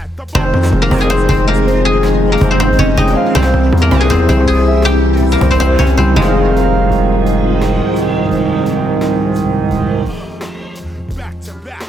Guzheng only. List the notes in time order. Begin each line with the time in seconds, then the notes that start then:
0.35 C4 C5
0.82 A#3 A#4
1.01 G#4 G#5
1.10 C4 C5
1.29 C4 C5
1.48 A#3 A#4
1.85 G#4 G#5
2.32 A#3 A#4
2.51 C4 C5
2.60 C4 C5
2.79 C#4 C#5
2.97 D#4 D#5
3.35 C4 C5
3.82 A#3 A#4
4.01 G#4 G#5
4.10 C4 C5
4.29 C4 C5
4.48 G#4 G#5
4.85 G4 G5
5.32 A#3 A#4
5.51 C4 C5
5.60 C4 C5
5.79 C#4 C#5
5.98 C4 C5
6.16 G#3